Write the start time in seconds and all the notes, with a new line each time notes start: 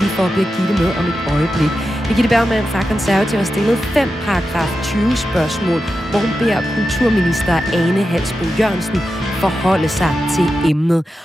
Already playing: C4 E4 A4 C5
0.00 A2 E3 A3, snare, open hi-hat
0.04 E5
0.28 E5
0.53 open hi-hat
0.76 E2 A2 E3 A3 C4 E4 A4 C5, kick, open hi-hat
1.29 muted fingered electric bass stroke, kick, open hi-hat
1.53 C#2, snare, open hi-hat
2.04 A2 E3 A3, kick, open hi-hat
2.30 C2, open hi-hat
2.81 kick, open hi-hat
3.06 D2 A2 E3 A3, snare, open hi-hat
3.58 open hi-hat
3.82 E2 A2 E3 A3 E4 A4 C5, kick, open hi-hat
4.35 kick, open hi-hat
4.59 C2 C5, snare, open hi-hat
5.10 A2 E3 A3, kick, open hi-hat
5.36 E2, open hi-hat
5.64 E5
5.88 kick, open hi-hat
6.12 D2 A2 E3 A3 E5, snare, open hi-hat
6.41 A5
6.64 open hi-hat
6.89 C2 A2 E3 E4 A4 C5, kick, open hi-hat
6.93 A3
7.40 kick, open hi-hat
7.66 B1, snare, open hi-hat
8.17 A2 E3 A3, kick, open hi-hat
8.43 A1, open hi-hat
8.95 E5, muted fingered electric bass stroke, kick, open hi-hat
9.07 D5
9.19 C2 A2 E3 C5, snare
9.24 A3
9.35 E5
9.46 D5, high tom
9.61 C5
9.71 A4, muted fingered electric bass stroke, mid tom
9.84 floor tom
9.96 D2 D3 A3 D4 F4 A4 D5, kick, open hi-hat, splash
10.48 kick, open hi-hat